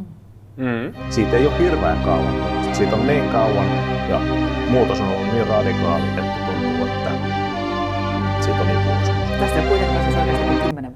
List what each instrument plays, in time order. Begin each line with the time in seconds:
0.96 double bass section C2, cello section C3, viola section C4, violin section G4 D#5
1.33 viola section D4
1.70 viola section D#4
2.01 violin section G4 G5
2.38 violin section G5
2.73 violin section F5
3.08 viola section D#4, violin section G4 D#5
3.43 viola section D4
3.78 viola section C4
4.12 viola section D#4, violin section D#5
4.45 viola section D4
4.83 viola section C4
5.17 double bass section G1, cello section G2, viola section B3, violin section G4 D5
5.52 viola section B3
5.86 viola section C4
6.19 viola section D4, violin section D5
6.55 viola section B3
6.88 viola section C4
7.22 viola section D4, violin section G4 D5
7.55 violin section F4
7.90 violin section F4
8.25 violin section G4 D5
9.26 double bass section C2, cello section C3, viola section C4, violin section G4 D#5
9.62 violin section F5
9.96 violin section G5
10.30 viola section D#4, violin section D#5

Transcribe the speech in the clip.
Mm. Siitä ei ole hirveän kauan, mutta siitä on niin kauan ja muutos on ollut niin radikaali, että tuntuu, että Mm. siitä on ikuisuus. Tästä ei ole kuitenkaan siis oikeasti kuin 10